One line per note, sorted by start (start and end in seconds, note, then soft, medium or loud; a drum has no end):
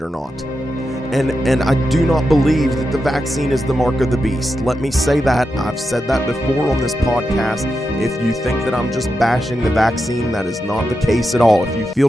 0.25 4.71 C2 soft
0.25 4.72 C3 soft
0.25 4.62 D#3 soft
0.25 4.71 G3 soft
0.25 4.71 D#4 soft
0.25 4.61 G4 soft
0.25 4.72 C5 soft
4.95 5.03 C2 soft
4.95 5.04 C2 soft
4.95 9.60 D#3 soft
4.95 5.23 D#4 soft
4.95 5.23 G4 soft
4.95 9.60 G4 soft
4.95 9.59 C5 soft
4.95 9.59 D#5 soft
4.95 taiko soft
5.23 5.31 C2 soft
5.23 5.32 C2 soft
5.23 5.32 C4 soft
5.23 5.33 D#4 soft
5.53 5.61 C2 soft
5.53 5.63 C2 soft
5.53 5.62 D#4 soft
6.12 6.20 C2 soft
6.12 6.21 C2 soft
6.12 6.40 D#4 soft
6.12 6.40 G4 soft
6.42 6.50 C2 soft
6.42 6.51 C2 soft
6.42 6.50 C4 soft
6.42 6.50 D#4 soft
6.71 6.79 C2 soft
6.71 6.81 C2 soft
6.71 6.79 D#4 soft
7.00 7.08 C2 soft
7.00 7.09 C2 soft
7.00 7.09 C4 soft
7.00 7.09 D#4 soft
7.30 7.38 C2 soft
7.30 7.39 C2 soft
7.30 7.57 D#4 soft
7.30 7.57 G4 soft
7.59 7.67 C2 soft
7.59 7.69 C2 soft
7.59 7.67 C4 soft
7.59 7.67 D#4 soft
7.88 7.96 C2 soft
7.88 7.99 C2 soft
7.88 7.97 D#4 soft
8.46 8.54 C2 soft
8.46 8.56 C2 soft
8.46 8.73 D#4 soft
8.46 8.73 G4 soft
8.75 8.83 C2 soft
8.75 8.85 C2 soft
8.75 8.84 C4 soft
8.75 8.84 D#4 soft
9.04 9.12 C2 soft
9.04 9.13 C2 soft
9.04 9.13 D#4 soft
9.34 9.42 C2 soft
9.34 9.42 C4 soft
9.34 9.43 D#4 soft
9.62 9.70 D#2 soft
9.62 9.72 D#2 soft
9.62 11.93 F#3 soft
9.62 9.90 D#4 soft
9.62 9.90 F#4 soft
9.62 11.93 A#4 soft
9.62 11.93 D#5 soft
9.62 taiko soft
9.91 10.00 D#2 soft
9.91 10.01 D#2 soft
9.91 9.99 A#3 soft
9.91 10.00 D#4 soft
10.20 10.29 D#2 soft
10.20 10.30 D#2 soft
10.20 10.28 D#4 soft
10.79 10.87 D#2 soft
10.79 10.88 D#2 soft
10.79 11.06 D#4 soft
10.79 11.06 F#4 soft
11.07 11.16 D#2 soft
11.07 11.17 D#2 soft
11.07 11.15 A#3 soft
11.07 11.15 D#4 soft
11.37 11.45 D#2 soft
11.37 11.45 D#4 soft
11.66 11.74 D#2 soft
11.66 11.75 D#2 soft
11.66 11.74 A#3 soft
11.66 11.74 D#4 soft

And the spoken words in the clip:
or not and and I do not believe that the vaccine is the mark of the beast. Let me say that. I've said that before on this podcast. If you think that I'm just bashing the vaccine, that is not the case at all. If you feel